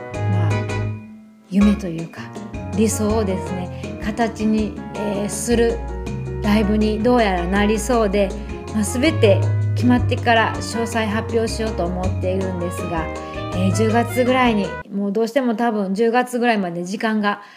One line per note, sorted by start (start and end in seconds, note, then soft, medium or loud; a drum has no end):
0.00 0.10 B2 medium
0.00 0.11 B2 medium
0.00 0.11 B3 medium
0.00 0.10 F#4 medium
0.00 0.11 B4 medium
0.13 0.48 G#2 loud
0.13 0.48 B2 medium
0.13 0.44 D#3 medium
0.13 0.44 D#4 medium
0.13 0.48 G#4 medium
0.13 0.44 D#5 medium
0.13 high bongo soft
0.13 low bongo medium
0.13 high conga soft
0.13 claves medium
0.13 maracas medium
0.32 high bongo soft
0.32 maracas soft
0.50 0.64 G#1 medium
0.50 0.59 D#3 loud
0.50 0.62 D#4 medium
0.50 0.62 F#4 medium
0.50 0.62 G#4 medium
0.50 0.59 B4 medium
0.50 high bongo loud
0.50 high conga loud
0.50 claves medium
0.50 maracas loud
0.68 0.82 G#1 loud
0.68 0.77 D#3 medium
0.68 0.81 D#4 medium
0.68 0.81 F#4 medium
0.68 0.81 G#4 medium
0.68 0.78 B4 medium
0.68 high bongo loud
0.68 high conga loud
0.68 claves loud
0.68 maracas loud
1.61 1.75 C#2 medium
1.61 1.70 C#3 medium
1.61 1.73 B3 medium
1.61 1.73 C#4 medium
1.61 1.73 F4 loud
1.61 1.70 C#5 loud
1.61 high bongo medium
1.61 high conga medium
1.61 claves medium
1.61 maracas loud
1.98 high bongo medium
1.98 high conga soft
1.98 claves medium
1.98 maracas medium
2.17 2.47 A#2 medium
2.17 2.47 A#3 medium
2.17 2.48 A#4 medium
2.17 high bongo soft
2.17 high conga soft
2.17 maracas soft
2.35 high bongo medium
2.35 high conga loud
2.35 maracas medium
2.53 3.05 F#2 medium
2.53 2.69 C#3 medium
2.53 2.69 C#4 medium
2.53 2.69 D#4 medium
2.53 high bongo soft
2.53 high conga soft
2.53 low conga medium
2.53 claves medium
2.53 maracas soft
2.72 2.88 A#2 medium
2.72 2.88 A#3 medium
2.72 2.88 A#4 medium
2.72 high bongo medium
2.72 maracas medium
2.90 3.22 C#3 medium
2.90 3.11 C#4 medium
2.90 3.22 C#4 medium
2.90 3.22 D#4 medium
2.90 high bongo soft
2.90 high conga soft
2.90 maracas soft
3.09 3.96 F2 medium
3.09 3.28 F#4 medium
3.09 high bongo medium
3.09 low bongo medium
3.09 high conga medium
3.09 claves medium
3.09 maracas medium
3.28 3.43 D#3 medium
3.28 3.43 D#4 medium
3.28 3.43 F4 medium
3.28 3.46 A#4 medium
3.28 high conga medium
3.28 maracas soft
3.46 3.77 C3 medium
3.46 3.77 C4 medium
3.46 3.58 G#4 medium
3.46 3.77 C5 medium
3.46 high bongo medium
3.46 high conga soft
3.46 maracas medium
3.65 high conga soft
3.65 maracas soft
3.83 3.98 D#3 medium
3.83 3.99 D#4 medium
3.83 3.99 F4 medium
3.83 high bongo medium
3.83 high conga medium
3.83 claves medium
3.83 maracas medium
4.02 4.36 E2 loud
4.02 4.32 D3 medium
4.02 4.33 D4 medium
4.02 4.33 E4 medium
4.02 high bongo soft
4.02 high conga soft
4.02 maracas soft
4.21 high bongo medium
4.21 high conga soft
4.21 maracas medium
4.39 4.57 E2 medium
4.39 4.70 D3 medium
4.39 4.70 D4 medium
4.39 4.70 E4 medium
4.39 high bongo soft
4.39 high conga soft
4.39 claves medium
4.39 maracas soft
4.58 5.45 D#2 medium
4.58 high bongo medium
4.58 low bongo medium
4.58 high conga soft
4.58 maracas medium
4.76 5.07 C#3 medium
4.76 5.08 C#4 medium
4.76 5.08 C#5 medium
4.76 high bongo soft
4.76 high conga medium
4.76 maracas soft
4.95 5.16 A#4 medium
4.95 high bongo medium
4.95 high conga soft
4.95 claves medium
4.95 maracas medium
5.14 5.45 C#3 medium
5.14 5.45 C#4 medium
5.14 5.33 F#4 medium
5.14 5.45 C#5 medium
5.14 high bongo soft
5.14 high conga soft
5.14 maracas soft
5.32 high bongo medium
5.32 high conga medium
5.32 maracas medium
5.51 6.03 A#1 loud
5.51 5.67 F#3 medium
5.51 5.67 F#4 medium
5.51 5.67 A#4 medium
5.51 high bongo soft
5.51 high conga soft
5.51 low conga medium
5.51 claves medium
5.51 maracas soft
5.69 5.85 C#3 medium
5.69 5.85 C#4 medium
5.69 5.85 C#5 medium
5.69 high bongo medium
5.69 high conga soft
5.69 low conga medium
5.69 maracas medium
5.88 6.19 F#3 medium
5.88 6.19 F#4 medium
5.88 6.19 A#4 medium
5.88 high bongo soft
5.88 high conga soft
5.88 maracas soft
6.06 6.94 C2 medium
6.06 high bongo medium
6.06 low bongo medium
6.06 high conga medium
6.06 claves medium
6.06 maracas medium
6.26 6.41 F#3 medium
6.26 6.41 F#4 medium
6.26 6.42 A#4 medium
6.26 maracas soft
6.44 6.75 D#3 medium
6.44 6.75 D#4 medium
6.44 6.62 A#4 medium
6.44 6.75 D#5 medium
6.44 high bongo medium
6.44 high conga soft
6.44 maracas medium
6.62 6.74 F#4 medium
6.62 high conga soft
6.62 maracas soft
6.81 6.97 F#3 medium
6.81 6.97 F#4 medium
6.81 6.97 A#4 medium
6.81 high bongo medium
6.81 high conga medium
6.81 claves medium
6.81 maracas medium
7.00 7.52 B1 loud
7.00 7.31 F#3 medium
7.00 7.31 F#4 medium
7.00 7.31 A4 medium
7.00 high bongo soft
7.00 high conga soft
7.00 maracas soft
7.18 high bongo medium
7.18 high conga soft
7.18 maracas medium
7.37 7.68 F#3 medium
7.37 7.57 F#4 loud
7.37 7.68 F#4 medium
7.37 7.69 A4 medium
7.37 high bongo medium
7.37 high conga soft
7.37 claves medium
7.37 maracas soft
7.55 8.44 A#1 medium
7.55 7.73 B4 medium
7.55 low bongo loud
7.55 high conga soft
7.55 maracas medium
7.74 8.05 C#3 medium
7.74 8.06 C#4 medium
7.74 7.92 G#4 medium
7.74 8.06 C#5 medium
7.74 low bongo medium
7.74 high conga medium
7.74 maracas soft
7.93 high bongo medium
7.93 high conga soft
7.93 claves medium
7.93 maracas medium
8.11 8.43 C#3 medium
8.11 8.43 C#4 medium
8.11 8.43 C#5 medium
8.11 high bongo soft
8.11 high conga soft
8.11 maracas soft
8.30 high bongo medium
8.30 high conga medium
8.30 maracas medium
8.49 9.01 F2 loud
8.49 8.65 F3 medium
8.49 8.65 F4 medium
8.49 8.66 G#4 medium
8.49 high bongo soft
8.49 high conga soft
8.49 low conga medium
8.49 claves medium
8.49 maracas soft
8.68 8.84 C#3 medium
8.68 8.84 C#4 medium
8.68 8.84 C#5 medium
8.68 high bongo medium
8.68 high conga soft
8.68 low conga medium
8.68 maracas medium
8.86 9.17 F3 medium
8.86 9.18 F4 medium
8.86 9.07 G#4 medium
8.86 9.18 G#4 medium
8.86 high bongo soft
8.86 high conga soft
8.86 maracas soft
9.05 9.93 G#2 medium
9.05 9.27 C#5 loud
9.05 high bongo medium
9.05 low bongo medium
9.05 high conga medium
9.05 claves medium
9.05 maracas medium
9.24 9.40 D#3 medium
9.24 9.40 D#4 medium
9.24 9.40 F#4 medium
9.24 9.43 A#4 medium
9.24 maracas soft
9.42 9.74 B2 medium
9.42 9.74 B3 medium
9.42 9.74 B4 medium
9.42 high bongo medium
9.42 high conga soft
9.42 maracas medium
9.61 high conga soft
9.61 maracas soft
9.79 9.96 D#3 medium
9.79 9.96 D#4 medium
9.79 9.96 F#4 medium
9.79 high bongo medium
9.79 high conga medium
9.79 claves medium
9.79 maracas medium
9.98 10.50 G2 loud
9.98 10.30 D3 medium
9.98 10.30 D4 medium
9.98 10.30 F4 medium
9.98 high bongo soft
9.98 high conga soft
9.98 maracas soft
10.17 high bongo medium
10.17 high conga soft
10.17 maracas medium
10.36 10.67 D3 medium
10.36 10.67 D4 medium
10.36 10.67 F4 medium
10.36 10.56 A4 loud
10.36 high bongo soft
10.36 high conga soft
10.36 claves medium
10.36 maracas soft
10.54 11.42 F#2 loud
10.54 10.73 D5 loud
10.54 high bongo medium
10.54 low bongo medium
10.54 high conga soft
10.54 maracas medium
10.73 11.04 A#2 medium
10.73 11.04 A#3 medium
10.73 11.05 A#4 medium
10.73 10.84 B4 medium
10.73 high bongo soft
10.73 high conga medium
10.73 maracas soft
10.92 high bongo medium
10.92 high conga soft
10.92 claves medium
10.92 maracas medium
11.10 11.42 A#2 medium
11.10 11.42 A#3 medium
11.10 11.42 A#4 medium
11.10 high bongo soft
11.10 high conga soft
11.10 maracas soft
11.29 high bongo medium
11.29 high conga medium
11.29 maracas medium
11.47 11.99 C#2 medium
11.47 11.63 C#3 medium
11.47 11.64 C#4 medium
11.47 11.64 D#4 medium
11.47 high bongo soft
11.47 high conga soft
11.47 low conga medium
11.47 claves medium
11.47 maracas soft
11.66 11.82 A#2 medium
11.66 11.82 A#3 medium
11.66 11.82 A#4 medium
11.66 high bongo medium
11.66 high conga soft
11.66 low conga medium
11.66 maracas medium
11.85 12.15 C#3 medium
11.85 12.16 C#4 medium
11.85 12.16 D#4 medium
11.85 high bongo soft
11.85 high conga soft
11.85 maracas soft
12.03 12.91 F#2 medium
12.03 high bongo medium
12.03 low bongo medium
12.03 high conga medium
12.03 claves medium
12.03 maracas medium
12.22 12.38 C#3 medium
12.22 12.38 C#4 medium
12.22 12.38 D#4 medium
12.22 maracas soft
12.41 12.71 A#2 medium
12.41 12.72 A#3 medium
12.41 12.72 A#4 medium
12.41 12.61 A#4 medium
12.41 high bongo medium
12.41 high conga soft
12.41 maracas medium
12.59 12.81 C#5 loud
12.59 high conga soft
12.59 maracas soft
12.78 12.94 C#3 medium
12.78 12.94 C#4 medium
12.78 12.94 D#4 medium
12.78 12.97 D#5 loud
12.78 high bongo medium
12.78 high conga loud
12.78 claves medium
12.78 maracas medium
12.96 13.31 D#2 loud
12.96 13.28 D#3 medium
12.96 13.28 D#4 medium
12.96 13.28 G4 medium
12.96 13.18 C5 medium
12.96 high bongo soft
12.96 high conga soft
12.96 maracas soft
13.15 13.35 C#5 medium
13.15 high bongo medium
13.15 high conga soft
13.15 maracas medium
13.33 13.51 A1 medium
13.33 13.65 D#3 medium
13.33 13.65 D#4 medium
13.33 13.65 G4 medium
13.33 13.55 D5 loud
13.33 high bongo soft
13.33 high conga soft
13.33 claves medium
13.33 maracas soft
13.52 14.39 G#1 loud
13.52 13.73 D#5 medium
13.52 high bongo medium
13.52 low bongo medium
13.52 high conga soft
13.52 maracas medium
13.70 13.87 B2 medium
13.70 13.87 B3 medium
13.70 13.87 B4 medium
13.70 13.91 E5 loud
13.70 high bongo soft
13.70 high conga medium
13.70 maracas soft
13.89 14.08 D#5 medium
13.89 cowbell loud
13.89 high conga soft
13.89 claves medium
13.89 maracas medium
14.08 14.24 F#3 medium
14.08 14.24 F#4 medium
14.08 14.28 F5 loud
14.08 14.24 F#5 medium
14.08 cowbell medium
14.08 high conga soft
14.08 maracas soft
14.26 14.43 B2 medium
14.26 14.43 B3 medium
14.26 14.43 B4 medium
14.26 14.44 C#5 loud
14.26 cowbell medium
14.26 high conga medium
14.26 maracas medium
14.45 14.82 D#2 medium
14.45 14.76 D#3 medium
14.45 14.76 D#4 medium
14.45 14.66 A#4 loud
14.45 14.76 D#5 medium
14.45 high conga soft
14.45 low conga medium
14.45 claves medium
14.45 maracas soft
14.64 14.82 B4 loud
14.64 cowbell loud
14.64 high conga soft
14.64 maracas medium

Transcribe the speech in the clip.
まあ夢というか理想をですね。形に、えー、するライブにどうやらなりそうで、まあ、全て決まってから詳細発表しようと思っているんですが、えー、10月ぐらいにもうどうしても多分10月ぐらいまで時間が